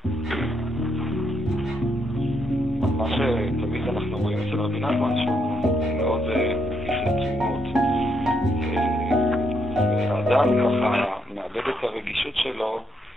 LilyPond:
<<
  \new Staff \with { instrumentName = "Felt piano" } { \time 4/4 \key ees \minor \tempo 4 = 87 r1 | r2. ees''16 ges''16 aes''8 | <bes' ees''>8 <bes' des''>8 <bes' ees''>8. <ees'' ges''>16 <des'' f''>8 <ges'' bes''>8 <f'' aes''>8. <ges'' bes''>16~ | <ges'' bes''>8 <f'' aes''>8 <ees'' ges''>4 <ees'' ges''>8. <ces'' ees''>16 <ces'' ees''>8. r16 | }
  \new Staff \with { instrumentName = "Felt piano" } { \clef bass \time 4/4 \key ees \minor ees,8 bes,8 ees8 ges8 des,8 bes,8 des8 des'8 | ees,8 bes,8 ees8 ges8 aes,8 ees8 ces'8 ees'8 | ees,4 <bes ees' ges'>4 des,4 <bes des' f'>4 | ees,4 <bes ees' ges'>4 aes,4 <aes ces' ges'>4 | }
>>